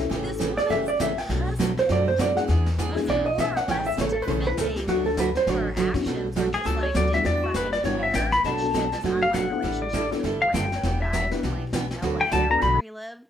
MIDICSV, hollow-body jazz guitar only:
0, 0, Header, 1, 2, 480
1, 0, Start_track
1, 0, Tempo, 298063
1, 164, Time_signature, 4, 2, 24, 8
1, 20628, End_track
2, 0, Start_track
2, 0, Title_t, "Hollow-body jazz guitar"
2, 0, Program_c, 0, 26
2, 925, Note_on_c, 0, 74, 99
2, 1114, Note_off_c, 0, 74, 0
2, 1134, Note_on_c, 0, 76, 91
2, 1411, Note_off_c, 0, 76, 0
2, 1418, Note_on_c, 0, 74, 94
2, 1600, Note_off_c, 0, 74, 0
2, 1631, Note_on_c, 0, 76, 82
2, 1904, Note_off_c, 0, 76, 0
2, 1904, Note_on_c, 0, 79, 119
2, 2083, Note_off_c, 0, 79, 0
2, 2883, Note_on_c, 0, 72, 88
2, 3053, Note_off_c, 0, 72, 0
2, 3090, Note_on_c, 0, 74, 101
2, 3343, Note_off_c, 0, 74, 0
2, 3349, Note_on_c, 0, 72, 93
2, 3526, Note_off_c, 0, 72, 0
2, 3564, Note_on_c, 0, 74, 101
2, 3813, Note_on_c, 0, 78, 101
2, 3826, Note_off_c, 0, 74, 0
2, 3927, Note_off_c, 0, 78, 0
2, 4988, Note_on_c, 0, 74, 87
2, 5242, Note_off_c, 0, 74, 0
2, 5249, Note_on_c, 0, 75, 93
2, 5434, Note_off_c, 0, 75, 0
2, 5479, Note_on_c, 0, 76, 96
2, 5742, Note_off_c, 0, 76, 0
2, 5749, Note_on_c, 0, 78, 99
2, 5925, Note_off_c, 0, 78, 0
2, 5974, Note_on_c, 0, 79, 106
2, 6224, Note_on_c, 0, 76, 107
2, 6230, Note_off_c, 0, 79, 0
2, 6402, Note_off_c, 0, 76, 0
2, 6459, Note_on_c, 0, 73, 94
2, 6586, Note_off_c, 0, 73, 0
2, 6640, Note_on_c, 0, 69, 85
2, 6799, Note_off_c, 0, 69, 0
2, 6799, Note_on_c, 0, 71, 96
2, 6934, Note_off_c, 0, 71, 0
2, 6934, Note_on_c, 0, 73, 99
2, 7189, Note_off_c, 0, 73, 0
2, 7198, Note_on_c, 0, 71, 104
2, 7369, Note_off_c, 0, 71, 0
2, 7427, Note_on_c, 0, 69, 83
2, 7675, Note_off_c, 0, 69, 0
2, 7675, Note_on_c, 0, 67, 100
2, 7847, Note_off_c, 0, 67, 0
2, 7872, Note_on_c, 0, 66, 81
2, 8137, Note_off_c, 0, 66, 0
2, 8149, Note_on_c, 0, 69, 94
2, 8323, Note_off_c, 0, 69, 0
2, 8371, Note_on_c, 0, 71, 83
2, 8627, Note_off_c, 0, 71, 0
2, 8650, Note_on_c, 0, 72, 104
2, 8845, Note_off_c, 0, 72, 0
2, 8845, Note_on_c, 0, 73, 91
2, 9687, Note_off_c, 0, 73, 0
2, 20628, End_track
0, 0, End_of_file